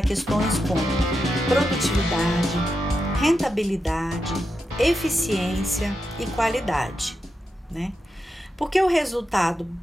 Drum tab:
CC |----------------|x---------------|----------------|----------------|
HH |----------------|--x-x-x-x-x-x-x-|x-x-x-x-x-x-x-x-|x-x-x-x-x-x-x-x-|
TB |----------------|----x-------x---|----x-------x---|----x-------x---|
SD |oooooooooooooooo|----o------oo---|----o------oo---|----o------oo---|
FT |----------------|----------------|----------------|----------------|
BD |o-------o-------|o-------o-o-----|o-------o-----o-|o-------o-o-----|

CC |----------------|
HH |x-x-x-x-x-x-x---|
TB |----x-------x---|
SD |----o------oo-o-|
FT |---------------o|
BD |o-------o-------|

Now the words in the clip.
questões como produtividade, rentabilidade, eficiência e qualidade, né? Porque o resultado